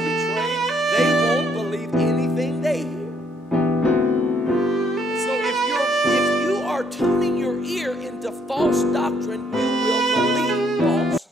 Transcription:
Already playing: grand piano E3 B3 D4 G4, viola A4
0.37 viola B4
0.69 viola D5
0.97 grand piano E3 B3 D4 G4
1.93 grand piano E3 B3 D4 G4
3.51 grand piano E3 B3 D4 G4
3.82 grand piano D3 A3 B3 C4 E4 F#4
4.46 grand piano D3 G3 B3 F4, viola G4
4.97 viola A4
5.44 viola B4
5.76 viola D5
6.04 grand piano D3 G3 B3 F4
6.99 grand piano D3 G3 B3 F4
8.57 grand piano D3 G3 A#3 F4
8.65 grand piano B3
9.52 grand piano A3 C4 G4 B4, viola B4
10.15 grand piano C#3 B3 F4 D#5
10.49 viola G#4
10.79 grand piano E3 B3 G4 D5, viola E4
10.97 viola F4
11.10 grand piano E3 B3 G4 D5, viola E4

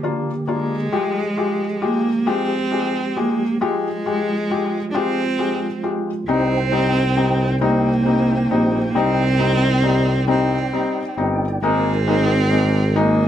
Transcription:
Already playing: tonewheel organ D3 A#3 G4
0.03 felt piano A#3 D4 F4
0.47 cello G#3, felt piano A#3 D4 F4
0.92 tonewheel organ F3 G#3 G4, felt piano G#3 F4 G4
1.37 felt piano G#3 F4 G4
1.82 felt piano G#3 F4 G4, cello A#3
2.26 felt piano G#3 F4 G4, cello C4
2.71 felt piano G#3 F4 G4
3.16 felt piano G#3 F4 G4, cello A#3
3.61 felt piano G#3 F4 G4, cello G#3, tonewheel organ F4
4.06 felt piano G#3 F4 G4
4.50 felt piano G#3 F4 G4
4.91 felt piano G#3 F4 G4, cello D4
4.96 cello C4
5.39 felt piano G#3 F4 G4
5.83 felt piano G#3 F4 G4
6.28 tuba C2, felt piano G3 C4 D#4, cello C4, tonewheel organ D#4 C5 G5
6.72 felt piano G3 C4 D#4
7.17 felt piano G3 C4 D#4
7.61 felt piano G3 C4 D#4, cello A#3
8.05 felt piano G3 C4 D#4
8.51 tuba A#1, felt piano G3 C4 D#4
8.94 tuba C2, felt piano G3 C4 D#4, cello C4, tonewheel organ D5
9.39 felt piano G3 C4 D#4
9.83 felt piano G3 C4 D#4
10.28 felt piano G3 C4 D#4, cello C4
10.73 felt piano G3 C4 D#4
11.17 tuba G1, felt piano G3 C4 D#4
11.62 tuba G#1, felt piano G#3 A#3 D#4, cello C4, tonewheel organ A#4 G#5
12.07 felt piano G#3 A#3 D#4
12.51 felt piano G#3 A#3 D#4
12.95 felt piano G#3 A#3 D#4, cello A#3

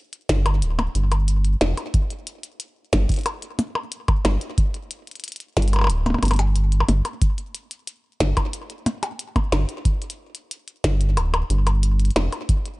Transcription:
0.13 closed hi-hat
0.29 analog synth bass G1, kick, snare, closed hi-hat
0.46 closed hi-hat, percussion blips
0.62 analog synth bass D1, closed hi-hat
0.79 closed hi-hat, percussion blips
0.95 analog synth bass G1, closed hi-hat
1.12 closed hi-hat, percussion blips
1.28 closed hi-hat
1.45 closed hi-hat
1.61 analog synth bass F1, snare, closed hi-hat, percussion blips
1.77 closed hi-hat, percussion blips
1.94 kick, closed hi-hat
2.10 closed hi-hat
2.27 closed hi-hat
2.43 closed hi-hat
2.60 closed hi-hat
2.93 analog synth bass G1, kick, snare, closed hi-hat, percussion blips
3.09 kick, closed hi-hat
3.12 closed hi-hat
3.14 closed hi-hat
3.16 closed hi-hat
3.19 closed hi-hat
3.21 closed hi-hat
3.24 closed hi-hat
3.26 closed hi-hat, percussion blips
3.42 closed hi-hat
3.59 closed hi-hat, percussion blips
3.75 percussion blips
3.92 closed hi-hat
4.08 kick, closed hi-hat, percussion blips
4.25 analog synth bass G1, snare, closed hi-hat, percussion blips
4.41 closed hi-hat
4.58 kick, closed hi-hat
4.74 closed hi-hat
4.91 closed hi-hat
5.07 closed hi-hat
5.11 closed hi-hat
5.16 closed hi-hat
5.20 closed hi-hat
5.24 closed hi-hat
5.28 closed hi-hat
5.32 closed hi-hat
5.36 closed hi-hat
5.40 closed hi-hat
5.57 analog synth bass G1, kick, snare, closed hi-hat
5.62 closed hi-hat
5.68 closed hi-hat
5.73 closed hi-hat, percussion blips
5.76 percussion blips
5.79 percussion blips
5.81 percussion blips
5.84 percussion blips
5.87 analog synth bass D1, closed hi-hat, percussion blips
6.06 closed hi-hat, percussion blips
6.10 percussion blips
6.14 percussion blips
6.19 percussion blips
6.23 analog synth bass G1, closed hi-hat, percussion blips
6.25 closed hi-hat, percussion blips
6.28 closed hi-hat
6.31 closed hi-hat, percussion blips
6.34 closed hi-hat, percussion blips
6.36 closed hi-hat
6.39 closed hi-hat, percussion blips
6.56 closed hi-hat
6.72 closed hi-hat
6.80 percussion blips
6.89 analog synth bass G1, closed hi-hat, percussion blips
7.05 closed hi-hat, percussion blips
7.22 kick, closed hi-hat
7.38 closed hi-hat
7.55 closed hi-hat
7.71 closed hi-hat
7.87 closed hi-hat
8.20 analog synth bass G1, kick, snare, closed hi-hat, percussion blips
8.37 kick, closed hi-hat, percussion blips
8.53 closed hi-hat
8.70 closed hi-hat
8.86 closed hi-hat, percussion blips
9.03 closed hi-hat, percussion blips
9.19 closed hi-hat
9.36 kick, closed hi-hat, percussion blips
9.52 analog synth bass G1, snare, closed hi-hat, percussion blips
9.69 closed hi-hat
9.85 kick, closed hi-hat
10.02 closed hi-hat
10.10 closed hi-hat
10.35 closed hi-hat
10.51 closed hi-hat
10.68 closed hi-hat
10.84 analog synth bass G1, kick, snare, closed hi-hat
11.01 closed hi-hat
11.17 analog synth bass D1, closed hi-hat, percussion blips
11.34 closed hi-hat, percussion blips
11.50 analog synth bass G1, closed hi-hat
11.67 closed hi-hat, percussion blips
11.83 closed hi-hat
12.00 closed hi-hat
12.05 closed hi-hat
12.11 closed hi-hat
12.16 analog synth bass F1, snare, closed hi-hat, percussion blips
12.33 closed hi-hat, percussion blips
12.49 kick, closed hi-hat
12.66 closed hi-hat

